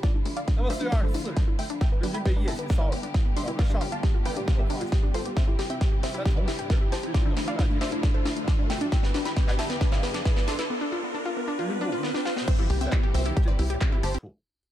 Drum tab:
CC |----------------|----------------|----------------|----------------|
HH |x-oxx-oxx-oxx-ox|x-oxx-oxx-oxx-ox|x-oxx-oxx-oxx-ox|x-oxx-oxx-oxx-ox|
CP |----------------|----------------|----------------|----------------|
SD |o---o---o---o---|o---o---o---o---|o---o---o---o---|o-o-o-o-o-o-o-o-|
BD |o---o---o---o---|o---o---o---o---|o---o---o---o---|o---o---o---o---|

CC |----------------|----------------|----------------|x---------------|
HH |x-oxx-oxx-oxx-ox|x-oxx-oxx-oxx-ox|----------------|x-oxx-oxx-oxx-ox|
CP |----------------|----------------|----------------|----x-------x---|
SD |o-o-o-o-o-o-o-o-|oooooooooooooooo|------------oooo|----------------|
BD |o---o---o---o---|o---o---o---o---|----------------|o---o---o---o---|